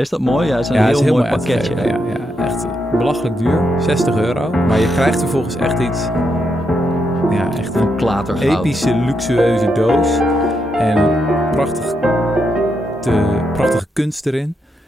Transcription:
0.26 A#1 A#2
0.79 A#3 D4 F4
1.30 F1 F2
1.85 A#3 D4 F4
2.38 A#1 A#2
2.93 A#3 D4 F4
3.45 F1 F2
3.98 A#3 D4 F4
4.53 F1 F2
5.06 A#3 D4 F4
5.61 A#1 A#2
6.14 E1 E2
6.68 F1 F2
7.22 A3 D#4 F4
7.75 C2 C3
8.29 E1 E2
8.82 A#1 A#2
9.38 A#3 D4 F4 C5
9.67 F4 D5
9.89 D2 D3 A#4 F5
10.20 A#4 G5
10.43 A#3 D4 F4
10.74 A4 F5
10.95 D#2 D#3 G4 D#5
11.28 F4 D5
11.51 G3 A#3 G4
11.83 G4 D#5
12.03 A#1 A#2 D#4 C5
12.36 F4 D5
12.55 G3 A#3 G4 D#5
13.08 E1 E2
13.62 G3 A#3 E4 C5

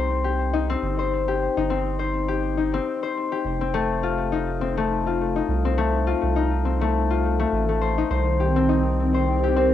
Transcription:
Already playing: C2 A3 C4 D#4 G4 C5
0.24 G4
0.53 D#4
0.70 C4
0.82 G1
0.99 C5
1.28 G4
1.57 G1 D#4
1.70 C4
1.99 C5
2.28 G4
2.57 D#4
2.74 C4
3.03 C5
3.32 G4
3.45 F1
3.61 C4
3.74 A3
4.03 F4
4.32 D#4
4.61 C4
4.77 A3
5.07 F4
5.36 D#4
5.48 C2
5.65 C4
5.78 A3
6.07 F4
6.23 C2
6.36 D#4
6.65 C4
6.81 A3
7.10 F4
7.40 A3
7.52 A1
7.69 A3
7.82 C5
7.98 D#4
8.11 C2 D#3 C5
8.30 C4
8.40 G4
8.56 C4
8.69 D#4
9.12 G4 C5
9.33 C5
9.44 G4
9.56 C4

